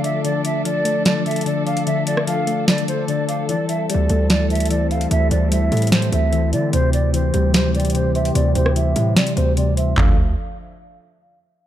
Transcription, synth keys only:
0, 0, Header, 1, 2, 480
1, 0, Start_track
1, 0, Key_signature, -1, "minor"
1, 0, Tempo, 405405
1, 291, Time_signature, 4, 2, 24, 8
1, 13815, End_track
2, 0, Start_track
2, 0, Title_t, "Synth keys"
2, 0, Program_c, 0, 88
2, 0, Control_c, 0, 64, 127
2, 0, Note_on_c, 0, 50, 101
2, 0, Note_on_c, 0, 53, 75
2, 0, Note_on_c, 0, 57, 94
2, 0, Note_on_c, 0, 74, 82
2, 43, Note_off_c, 0, 74, 0
2, 43, Note_on_c, 0, 74, 87
2, 275, Note_off_c, 0, 50, 0
2, 289, Note_on_c, 0, 50, 90
2, 291, Note_off_c, 0, 57, 0
2, 514, Note_off_c, 0, 50, 0
2, 528, Note_on_c, 0, 50, 76
2, 767, Note_off_c, 0, 53, 0
2, 767, Note_on_c, 0, 53, 82
2, 1003, Note_on_c, 0, 57, 93
2, 1239, Note_off_c, 0, 50, 0
2, 1247, Note_off_c, 0, 74, 0
2, 1254, Note_on_c, 0, 50, 75
2, 1475, Note_off_c, 0, 50, 0
2, 1490, Note_on_c, 0, 50, 78
2, 1714, Note_off_c, 0, 50, 0
2, 1728, Note_on_c, 0, 50, 94
2, 1969, Note_off_c, 0, 53, 0
2, 1976, Note_on_c, 0, 74, 84
2, 2197, Note_off_c, 0, 50, 0
2, 2207, Note_off_c, 0, 57, 0
2, 2211, Note_on_c, 0, 50, 97
2, 2442, Note_off_c, 0, 50, 0
2, 2456, Note_on_c, 0, 50, 75
2, 2691, Note_on_c, 0, 53, 77
2, 2925, Note_on_c, 0, 57, 89
2, 3153, Note_off_c, 0, 50, 0
2, 3168, Note_on_c, 0, 50, 77
2, 3173, Note_off_c, 0, 74, 0
2, 3393, Note_off_c, 0, 50, 0
2, 3407, Note_on_c, 0, 50, 69
2, 3637, Note_off_c, 0, 50, 0
2, 3652, Note_on_c, 0, 50, 91
2, 3891, Note_off_c, 0, 53, 0
2, 3894, Note_on_c, 0, 74, 75
2, 4128, Note_off_c, 0, 57, 0
2, 4131, Note_off_c, 0, 50, 0
2, 4133, Note_off_c, 0, 74, 0
2, 4133, Note_on_c, 0, 52, 82
2, 4144, Control_c, 0, 64, 0
2, 4355, Control_c, 0, 64, 127
2, 4360, Note_off_c, 0, 52, 0
2, 4374, Note_on_c, 0, 52, 75
2, 4613, Note_on_c, 0, 55, 83
2, 4859, Note_on_c, 0, 57, 92
2, 5084, Note_off_c, 0, 52, 0
2, 5099, Note_on_c, 0, 52, 76
2, 5316, Note_off_c, 0, 52, 0
2, 5330, Note_on_c, 0, 52, 75
2, 5556, Note_off_c, 0, 52, 0
2, 5570, Note_on_c, 0, 52, 98
2, 5812, Note_off_c, 0, 55, 0
2, 5815, Note_on_c, 0, 64, 84
2, 6034, Note_off_c, 0, 52, 0
2, 6049, Note_on_c, 0, 52, 87
2, 6055, Note_off_c, 0, 57, 0
2, 6273, Note_off_c, 0, 52, 0
2, 6288, Note_on_c, 0, 52, 80
2, 6530, Note_on_c, 0, 55, 78
2, 6765, Note_on_c, 0, 57, 90
2, 6990, Note_off_c, 0, 52, 0
2, 7005, Note_on_c, 0, 52, 74
2, 7013, Note_off_c, 0, 64, 0
2, 7234, Note_off_c, 0, 52, 0
2, 7248, Note_on_c, 0, 52, 70
2, 7475, Note_off_c, 0, 52, 0
2, 7489, Note_on_c, 0, 52, 95
2, 7731, Note_off_c, 0, 55, 0
2, 7735, Note_on_c, 0, 64, 80
2, 7968, Note_off_c, 0, 57, 0
2, 7969, Note_on_c, 0, 48, 93
2, 7970, Note_off_c, 0, 52, 0
2, 7973, Note_off_c, 0, 64, 0
2, 7987, Control_c, 0, 64, 0
2, 8177, Control_c, 0, 64, 127
2, 8194, Note_off_c, 0, 48, 0
2, 8209, Note_on_c, 0, 48, 78
2, 8447, Note_on_c, 0, 52, 78
2, 8689, Note_on_c, 0, 55, 96
2, 8918, Note_off_c, 0, 48, 0
2, 8932, Note_on_c, 0, 48, 75
2, 9161, Note_off_c, 0, 48, 0
2, 9175, Note_on_c, 0, 48, 73
2, 9391, Note_off_c, 0, 48, 0
2, 9406, Note_on_c, 0, 48, 90
2, 9649, Note_off_c, 0, 52, 0
2, 9657, Note_on_c, 0, 72, 92
2, 9877, Note_off_c, 0, 48, 0
2, 9890, Note_off_c, 0, 55, 0
2, 9892, Note_on_c, 0, 48, 91
2, 10112, Note_off_c, 0, 48, 0
2, 10127, Note_on_c, 0, 48, 77
2, 10370, Note_on_c, 0, 52, 74
2, 10616, Note_on_c, 0, 55, 93
2, 10838, Note_off_c, 0, 48, 0
2, 10853, Note_on_c, 0, 48, 76
2, 10854, Note_off_c, 0, 72, 0
2, 11078, Note_off_c, 0, 48, 0
2, 11092, Note_on_c, 0, 48, 72
2, 11319, Note_off_c, 0, 48, 0
2, 11333, Note_on_c, 0, 48, 98
2, 11567, Note_on_c, 0, 72, 88
2, 11571, Note_off_c, 0, 52, 0
2, 11809, Note_off_c, 0, 72, 0
2, 11811, Note_on_c, 0, 50, 87
2, 11811, Note_on_c, 0, 53, 79
2, 11811, Note_on_c, 0, 57, 80
2, 11811, Note_on_c, 0, 62, 93
2, 11812, Note_off_c, 0, 48, 0
2, 11814, Note_off_c, 0, 55, 0
2, 11825, Control_c, 0, 64, 0
2, 12034, Note_off_c, 0, 53, 0
2, 12034, Note_off_c, 0, 57, 0
2, 12034, Note_off_c, 0, 62, 0
2, 12035, Note_off_c, 0, 50, 0
2, 13815, End_track
0, 0, End_of_file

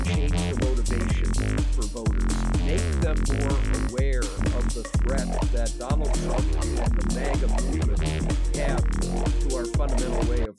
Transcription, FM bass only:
0, 0, Header, 1, 2, 480
1, 0, Start_track
1, 0, Key_signature, -4, "minor"
1, 0, Tempo, 480000
1, 1101, Time_signature, 4, 2, 24, 8
1, 10454, End_track
2, 0, Start_track
2, 0, Title_t, "FM bass"
2, 0, Program_c, 0, 39
2, 47, Note_on_c, 0, 41, 99
2, 264, Note_off_c, 0, 41, 0
2, 287, Note_on_c, 0, 41, 103
2, 504, Note_off_c, 0, 41, 0
2, 527, Note_on_c, 0, 29, 94
2, 606, Note_off_c, 0, 29, 0
2, 861, Note_on_c, 0, 29, 94
2, 1086, Note_off_c, 0, 29, 0
2, 1101, Note_on_c, 0, 29, 96
2, 1326, Note_off_c, 0, 29, 0
2, 1342, Note_on_c, 0, 32, 96
2, 1567, Note_off_c, 0, 32, 0
2, 2061, Note_on_c, 0, 29, 97
2, 2526, Note_off_c, 0, 29, 0
2, 2541, Note_on_c, 0, 41, 92
2, 3006, Note_off_c, 0, 41, 0
2, 3021, Note_on_c, 0, 29, 99
2, 3246, Note_off_c, 0, 29, 0
2, 3263, Note_on_c, 0, 32, 98
2, 3487, Note_off_c, 0, 32, 0
2, 3501, Note_on_c, 0, 32, 100
2, 3864, Note_off_c, 0, 32, 0
2, 4369, Note_on_c, 0, 29, 97
2, 4687, Note_off_c, 0, 29, 0
2, 4942, Note_on_c, 0, 27, 97
2, 5167, Note_off_c, 0, 27, 0
2, 6862, Note_on_c, 0, 27, 95
2, 7087, Note_off_c, 0, 27, 0
2, 7968, Note_on_c, 0, 39, 103
2, 8185, Note_off_c, 0, 39, 0
2, 8782, Note_on_c, 0, 27, 99
2, 9007, Note_off_c, 0, 27, 0
2, 10454, End_track
0, 0, End_of_file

